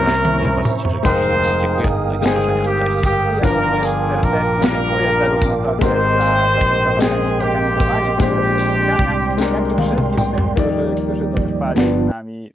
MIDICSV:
0, 0, Header, 1, 6, 480
1, 0, Start_track
1, 0, Key_signature, -3, "major"
1, 0, Tempo, 794176
1, 635, Time_signature, 6, 3, 24, 8
1, 7324, End_track
2, 0, Start_track
2, 0, Title_t, "Tonewheel organ"
2, 0, Program_c, 0, 16
2, 0, Note_on_c, 0, 72, 63
2, 0, Note_on_c, 0, 76, 61
2, 0, Note_on_c, 0, 82, 61
2, 0, Note_on_c, 0, 85, 68
2, 627, Note_off_c, 0, 72, 0
2, 628, Note_off_c, 0, 85, 0
2, 630, Note_off_c, 0, 76, 0
2, 631, Note_off_c, 0, 82, 0
2, 635, Note_on_c, 0, 70, 69
2, 635, Note_on_c, 0, 79, 59
2, 635, Note_on_c, 0, 87, 66
2, 636, Note_on_c, 0, 77, 59
2, 2059, Note_off_c, 0, 70, 0
2, 2059, Note_off_c, 0, 77, 0
2, 2060, Note_off_c, 0, 87, 0
2, 2066, Note_on_c, 0, 70, 66
2, 2067, Note_on_c, 0, 77, 61
2, 2067, Note_on_c, 0, 86, 77
2, 3490, Note_off_c, 0, 79, 0
2, 3495, Note_off_c, 0, 77, 0
2, 3495, Note_off_c, 0, 86, 0
2, 3509, Note_on_c, 0, 84, 80
2, 3512, Note_on_c, 0, 79, 66
2, 3515, Note_on_c, 0, 75, 64
2, 4924, Note_off_c, 0, 70, 0
2, 4939, Note_off_c, 0, 75, 0
2, 4959, Note_on_c, 0, 56, 67
2, 4960, Note_on_c, 0, 74, 60
2, 6365, Note_off_c, 0, 84, 0
2, 6367, Note_off_c, 0, 79, 0
2, 6380, Note_off_c, 0, 56, 0
2, 6381, Note_off_c, 0, 74, 0
2, 6386, Note_on_c, 0, 53, 52
2, 6393, Note_on_c, 0, 55, 46
2, 6396, Note_on_c, 0, 74, 53
2, 7084, Note_off_c, 0, 53, 0
2, 7088, Note_off_c, 0, 55, 0
2, 7089, Note_off_c, 0, 74, 0
2, 7101, Note_on_c, 0, 53, 52
2, 7106, Note_on_c, 0, 59, 47
2, 7106, Note_on_c, 0, 65, 81
2, 7110, Note_on_c, 0, 62, 58
2, 7312, Note_off_c, 0, 65, 0
2, 7324, Note_off_c, 0, 53, 0
2, 7324, Note_off_c, 0, 59, 0
2, 7324, Note_off_c, 0, 62, 0
2, 7324, End_track
3, 0, Start_track
3, 0, Title_t, "Horn section"
3, 0, Program_c, 1, 61
3, 0, Note_on_c, 1, 61, 71
3, 0, Note_on_c, 1, 64, 75
3, 0, Note_on_c, 1, 70, 88
3, 428, Note_off_c, 1, 70, 0
3, 532, Note_off_c, 1, 61, 0
3, 532, Note_off_c, 1, 64, 0
3, 635, Note_on_c, 1, 72, 106
3, 642, Note_on_c, 1, 63, 79
3, 644, Note_on_c, 1, 68, 73
3, 1091, Note_off_c, 1, 72, 0
3, 1334, Note_off_c, 1, 63, 0
3, 1335, Note_off_c, 1, 68, 0
3, 1365, Note_on_c, 1, 68, 81
3, 1583, Note_off_c, 1, 68, 0
3, 1610, Note_on_c, 1, 67, 80
3, 1839, Note_off_c, 1, 67, 0
3, 1846, Note_on_c, 1, 67, 84
3, 2064, Note_off_c, 1, 67, 0
3, 2083, Note_on_c, 1, 62, 70
3, 2085, Note_on_c, 1, 65, 72
3, 2089, Note_on_c, 1, 70, 105
3, 2322, Note_off_c, 1, 70, 0
3, 2322, Note_on_c, 1, 68, 89
3, 2558, Note_off_c, 1, 68, 0
3, 2565, Note_on_c, 1, 70, 91
3, 2774, Note_off_c, 1, 62, 0
3, 2775, Note_off_c, 1, 65, 0
3, 2800, Note_off_c, 1, 70, 0
3, 2805, Note_on_c, 1, 62, 76
3, 2806, Note_on_c, 1, 65, 72
3, 2807, Note_on_c, 1, 70, 105
3, 3316, Note_off_c, 1, 70, 0
3, 3495, Note_off_c, 1, 62, 0
3, 3495, Note_off_c, 1, 65, 0
3, 3522, Note_on_c, 1, 72, 127
3, 3523, Note_on_c, 1, 63, 82
3, 3525, Note_on_c, 1, 67, 84
3, 4213, Note_off_c, 1, 72, 0
3, 4214, Note_off_c, 1, 63, 0
3, 4214, Note_off_c, 1, 67, 0
3, 4239, Note_on_c, 1, 68, 92
3, 4474, Note_on_c, 1, 67, 95
3, 4476, Note_off_c, 1, 68, 0
3, 4478, Note_on_c, 1, 58, 76
3, 4478, Note_on_c, 1, 60, 75
3, 4931, Note_off_c, 1, 58, 0
3, 4931, Note_off_c, 1, 60, 0
3, 4953, Note_off_c, 1, 67, 0
3, 4962, Note_on_c, 1, 67, 88
3, 4966, Note_on_c, 1, 60, 65
3, 4966, Note_on_c, 1, 62, 59
3, 5892, Note_off_c, 1, 67, 0
3, 5894, Note_off_c, 1, 60, 0
3, 5894, Note_off_c, 1, 62, 0
3, 7324, End_track
4, 0, Start_track
4, 0, Title_t, "Grand piano"
4, 0, Program_c, 2, 0
4, 0, Note_on_c, 2, 48, 65
4, 0, Note_on_c, 2, 58, 66
4, 0, Note_on_c, 2, 61, 58
4, 0, Note_on_c, 2, 64, 64
4, 0, Note_on_c, 2, 72, 67
4, 21, Control_c, 2, 64, 127
4, 355, Note_off_c, 2, 58, 0
4, 359, Note_off_c, 2, 61, 0
4, 364, Note_off_c, 2, 64, 0
4, 367, Note_off_c, 2, 72, 0
4, 608, Note_off_c, 2, 48, 0
4, 622, Note_on_c, 2, 56, 70
4, 631, Note_on_c, 2, 63, 66
4, 639, Note_on_c, 2, 79, 69
4, 643, Control_c, 2, 64, 0
4, 647, Note_on_c, 2, 70, 82
4, 767, Control_c, 2, 64, 127
4, 1077, Note_off_c, 2, 56, 0
4, 1082, Note_off_c, 2, 63, 0
4, 1086, Note_off_c, 2, 79, 0
4, 1090, Note_off_c, 2, 70, 0
4, 1342, Note_on_c, 2, 56, 68
4, 1348, Note_on_c, 2, 63, 58
4, 1357, Note_on_c, 2, 79, 58
4, 1364, Note_on_c, 2, 72, 73
4, 1797, Note_off_c, 2, 56, 0
4, 1800, Note_off_c, 2, 63, 0
4, 1805, Note_off_c, 2, 79, 0
4, 1808, Note_off_c, 2, 72, 0
4, 2061, Note_on_c, 2, 53, 69
4, 2069, Note_on_c, 2, 62, 65
4, 2072, Note_on_c, 2, 43, 57
4, 2077, Note_on_c, 2, 65, 66
4, 2082, Control_c, 2, 64, 0
4, 2083, Note_on_c, 2, 70, 87
4, 2173, Control_c, 2, 64, 127
4, 2517, Note_off_c, 2, 53, 0
4, 2520, Note_off_c, 2, 62, 0
4, 2525, Note_off_c, 2, 65, 0
4, 2528, Note_off_c, 2, 70, 0
4, 2769, Note_off_c, 2, 43, 0
4, 2786, Note_on_c, 2, 55, 70
4, 2796, Note_on_c, 2, 62, 58
4, 2801, Note_on_c, 2, 65, 57
4, 2808, Note_on_c, 2, 70, 76
4, 3239, Note_off_c, 2, 55, 0
4, 3244, Note_off_c, 2, 62, 0
4, 3246, Note_off_c, 2, 65, 0
4, 3250, Note_off_c, 2, 70, 0
4, 3497, Note_on_c, 2, 56, 76
4, 3508, Note_on_c, 2, 58, 54
4, 3511, Note_on_c, 2, 44, 62
4, 3516, Note_on_c, 2, 67, 69
4, 3523, Control_c, 2, 64, 0
4, 3523, Note_on_c, 2, 70, 85
4, 3544, Note_on_c, 2, 60, 67
4, 3550, Note_off_c, 2, 58, 0
4, 3623, Control_c, 2, 64, 127
4, 3954, Note_off_c, 2, 56, 0
4, 3963, Note_off_c, 2, 67, 0
4, 3967, Note_off_c, 2, 70, 0
4, 3977, Note_off_c, 2, 60, 0
4, 4208, Note_off_c, 2, 44, 0
4, 4224, Note_on_c, 2, 56, 68
4, 4231, Note_on_c, 2, 60, 61
4, 4238, Note_on_c, 2, 79, 64
4, 4247, Note_on_c, 2, 72, 81
4, 4677, Note_off_c, 2, 56, 0
4, 4681, Note_off_c, 2, 60, 0
4, 4684, Note_off_c, 2, 79, 0
4, 4689, Note_off_c, 2, 72, 0
4, 4945, Note_on_c, 2, 56, 73
4, 4950, Note_on_c, 2, 62, 68
4, 4956, Note_on_c, 2, 46, 57
4, 4957, Note_on_c, 2, 67, 73
4, 4960, Control_c, 2, 64, 0
4, 4968, Note_on_c, 2, 72, 79
4, 5078, Control_c, 2, 64, 127
4, 5397, Note_off_c, 2, 56, 0
4, 5400, Note_off_c, 2, 62, 0
4, 5404, Note_off_c, 2, 67, 0
4, 5409, Note_off_c, 2, 72, 0
4, 5650, Note_off_c, 2, 46, 0
4, 5665, Note_on_c, 2, 56, 80
4, 5673, Note_on_c, 2, 62, 76
4, 5679, Note_on_c, 2, 67, 72
4, 5687, Note_on_c, 2, 70, 82
4, 5915, Note_on_c, 2, 77, 66
4, 6117, Note_off_c, 2, 56, 0
4, 6121, Note_off_c, 2, 62, 0
4, 6124, Note_off_c, 2, 67, 0
4, 6128, Note_off_c, 2, 70, 0
4, 6137, Note_off_c, 2, 77, 0
4, 6153, Note_on_c, 2, 79, 69
4, 6375, Note_off_c, 2, 79, 0
4, 6380, Note_on_c, 2, 58, 79
4, 6388, Note_on_c, 2, 63, 65
4, 6391, Note_on_c, 2, 51, 60
4, 6394, Note_on_c, 2, 67, 66
4, 6400, Control_c, 2, 64, 0
4, 6402, Note_on_c, 2, 74, 85
4, 6493, Control_c, 2, 64, 127
4, 6835, Note_off_c, 2, 58, 0
4, 6839, Note_off_c, 2, 63, 0
4, 6842, Note_off_c, 2, 67, 0
4, 6846, Note_off_c, 2, 74, 0
4, 7086, Note_off_c, 2, 51, 0
4, 7099, Note_on_c, 2, 58, 47
4, 7106, Note_on_c, 2, 65, 54
4, 7110, Note_on_c, 2, 43, 54
4, 7116, Note_on_c, 2, 67, 50
4, 7119, Control_c, 2, 64, 0
4, 7122, Note_on_c, 2, 74, 59
4, 7137, Note_on_c, 2, 59, 61
4, 7144, Note_off_c, 2, 58, 0
4, 7217, Control_c, 2, 64, 127
4, 7324, Note_off_c, 2, 43, 0
4, 7324, Note_off_c, 2, 59, 0
4, 7324, Note_off_c, 2, 65, 0
4, 7324, Note_off_c, 2, 67, 0
4, 7324, Note_off_c, 2, 74, 0
4, 7324, End_track
5, 0, Start_track
5, 0, Title_t, "Fingered electric bass"
5, 0, Program_c, 3, 33
5, 0, Note_on_c, 3, 36, 104
5, 372, Note_off_c, 3, 36, 0
5, 636, Note_on_c, 3, 29, 103
5, 1091, Note_off_c, 3, 29, 0
5, 1116, Note_on_c, 3, 31, 84
5, 2051, Note_off_c, 3, 31, 0
5, 2079, Note_on_c, 3, 31, 101
5, 2532, Note_off_c, 3, 31, 0
5, 2557, Note_on_c, 3, 34, 71
5, 3491, Note_off_c, 3, 34, 0
5, 3517, Note_on_c, 3, 32, 111
5, 3971, Note_off_c, 3, 32, 0
5, 3996, Note_on_c, 3, 34, 81
5, 4930, Note_off_c, 3, 34, 0
5, 4954, Note_on_c, 3, 34, 114
5, 5409, Note_off_c, 3, 34, 0
5, 5432, Note_on_c, 3, 36, 85
5, 6367, Note_off_c, 3, 36, 0
5, 6390, Note_on_c, 3, 39, 85
5, 7086, Note_off_c, 3, 39, 0
5, 7113, Note_on_c, 3, 31, 78
5, 7324, Note_off_c, 3, 31, 0
5, 7324, End_track
6, 0, Start_track
6, 0, Title_t, "Drums"
6, 46, Note_on_c, 9, 38, 57
6, 106, Note_off_c, 9, 38, 0
6, 151, Note_on_c, 9, 48, 85
6, 212, Note_off_c, 9, 48, 0
6, 271, Note_on_c, 9, 47, 76
6, 332, Note_off_c, 9, 47, 0
6, 393, Note_on_c, 9, 54, 59
6, 394, Note_on_c, 9, 45, 106
6, 454, Note_off_c, 9, 45, 0
6, 454, Note_off_c, 9, 54, 0
6, 513, Note_on_c, 9, 43, 83
6, 574, Note_off_c, 9, 43, 0
6, 634, Note_on_c, 9, 54, 50
6, 635, Note_on_c, 9, 36, 115
6, 635, Note_on_c, 9, 42, 95
6, 695, Note_off_c, 9, 36, 0
6, 695, Note_off_c, 9, 42, 0
6, 695, Note_off_c, 9, 54, 0
6, 867, Note_on_c, 9, 54, 57
6, 877, Note_on_c, 9, 42, 42
6, 927, Note_off_c, 9, 54, 0
6, 937, Note_off_c, 9, 42, 0
6, 1115, Note_on_c, 9, 36, 84
6, 1117, Note_on_c, 9, 42, 69
6, 1176, Note_off_c, 9, 36, 0
6, 1177, Note_off_c, 9, 42, 0
6, 1346, Note_on_c, 9, 54, 102
6, 1354, Note_on_c, 9, 42, 82
6, 1365, Note_on_c, 9, 38, 113
6, 1407, Note_off_c, 9, 54, 0
6, 1415, Note_off_c, 9, 42, 0
6, 1425, Note_off_c, 9, 38, 0
6, 1597, Note_on_c, 9, 42, 59
6, 1657, Note_off_c, 9, 42, 0
6, 1834, Note_on_c, 9, 36, 100
6, 1836, Note_on_c, 9, 42, 68
6, 1836, Note_on_c, 9, 54, 63
6, 1894, Note_off_c, 9, 36, 0
6, 1896, Note_off_c, 9, 42, 0
6, 1896, Note_off_c, 9, 54, 0
6, 2074, Note_on_c, 9, 54, 58
6, 2076, Note_on_c, 9, 36, 120
6, 2076, Note_on_c, 9, 42, 90
6, 2134, Note_off_c, 9, 54, 0
6, 2136, Note_off_c, 9, 36, 0
6, 2136, Note_off_c, 9, 42, 0
6, 2312, Note_on_c, 9, 54, 59
6, 2315, Note_on_c, 9, 42, 46
6, 2373, Note_off_c, 9, 54, 0
6, 2375, Note_off_c, 9, 42, 0
6, 2556, Note_on_c, 9, 36, 78
6, 2558, Note_on_c, 9, 42, 70
6, 2617, Note_off_c, 9, 36, 0
6, 2619, Note_off_c, 9, 42, 0
6, 2793, Note_on_c, 9, 42, 80
6, 2793, Note_on_c, 9, 54, 98
6, 2804, Note_on_c, 9, 38, 121
6, 2853, Note_off_c, 9, 42, 0
6, 2854, Note_off_c, 9, 54, 0
6, 2864, Note_off_c, 9, 38, 0
6, 3038, Note_on_c, 9, 42, 55
6, 3098, Note_off_c, 9, 42, 0
6, 3274, Note_on_c, 9, 36, 108
6, 3274, Note_on_c, 9, 42, 75
6, 3276, Note_on_c, 9, 54, 61
6, 3335, Note_off_c, 9, 36, 0
6, 3335, Note_off_c, 9, 42, 0
6, 3337, Note_off_c, 9, 54, 0
6, 3513, Note_on_c, 9, 42, 97
6, 3513, Note_on_c, 9, 54, 55
6, 3515, Note_on_c, 9, 36, 121
6, 3574, Note_off_c, 9, 42, 0
6, 3574, Note_off_c, 9, 54, 0
6, 3575, Note_off_c, 9, 36, 0
6, 3752, Note_on_c, 9, 54, 58
6, 3754, Note_on_c, 9, 42, 45
6, 3812, Note_off_c, 9, 54, 0
6, 3815, Note_off_c, 9, 42, 0
6, 3996, Note_on_c, 9, 36, 85
6, 3999, Note_on_c, 9, 42, 73
6, 4056, Note_off_c, 9, 36, 0
6, 4060, Note_off_c, 9, 42, 0
6, 4233, Note_on_c, 9, 42, 85
6, 4233, Note_on_c, 9, 54, 104
6, 4244, Note_on_c, 9, 38, 99
6, 4294, Note_off_c, 9, 42, 0
6, 4294, Note_off_c, 9, 54, 0
6, 4304, Note_off_c, 9, 38, 0
6, 4474, Note_on_c, 9, 42, 58
6, 4534, Note_off_c, 9, 42, 0
6, 4714, Note_on_c, 9, 36, 98
6, 4714, Note_on_c, 9, 42, 73
6, 4716, Note_on_c, 9, 54, 58
6, 4774, Note_off_c, 9, 36, 0
6, 4775, Note_off_c, 9, 42, 0
6, 4777, Note_off_c, 9, 54, 0
6, 4952, Note_on_c, 9, 54, 62
6, 4953, Note_on_c, 9, 42, 94
6, 4955, Note_on_c, 9, 36, 116
6, 5012, Note_off_c, 9, 54, 0
6, 5014, Note_off_c, 9, 42, 0
6, 5015, Note_off_c, 9, 36, 0
6, 5185, Note_on_c, 9, 54, 59
6, 5192, Note_on_c, 9, 42, 45
6, 5246, Note_off_c, 9, 54, 0
6, 5252, Note_off_c, 9, 42, 0
6, 5433, Note_on_c, 9, 36, 82
6, 5435, Note_on_c, 9, 42, 72
6, 5494, Note_off_c, 9, 36, 0
6, 5495, Note_off_c, 9, 42, 0
6, 5670, Note_on_c, 9, 54, 94
6, 5683, Note_on_c, 9, 38, 55
6, 5730, Note_off_c, 9, 54, 0
6, 5743, Note_off_c, 9, 38, 0
6, 5910, Note_on_c, 9, 48, 80
6, 5970, Note_off_c, 9, 48, 0
6, 6030, Note_on_c, 9, 47, 72
6, 6091, Note_off_c, 9, 47, 0
6, 6150, Note_on_c, 9, 45, 93
6, 6154, Note_on_c, 9, 54, 55
6, 6210, Note_off_c, 9, 45, 0
6, 6215, Note_off_c, 9, 54, 0
6, 6272, Note_on_c, 9, 43, 95
6, 6333, Note_off_c, 9, 43, 0
6, 6390, Note_on_c, 9, 36, 101
6, 6390, Note_on_c, 9, 42, 87
6, 6450, Note_off_c, 9, 42, 0
6, 6451, Note_off_c, 9, 36, 0
6, 6630, Note_on_c, 9, 42, 40
6, 6690, Note_off_c, 9, 42, 0
6, 6871, Note_on_c, 9, 36, 71
6, 6871, Note_on_c, 9, 42, 47
6, 6931, Note_off_c, 9, 36, 0
6, 6931, Note_off_c, 9, 42, 0
6, 7108, Note_on_c, 9, 42, 72
6, 7118, Note_on_c, 9, 38, 96
6, 7168, Note_off_c, 9, 42, 0
6, 7179, Note_off_c, 9, 38, 0
6, 7324, End_track
0, 0, End_of_file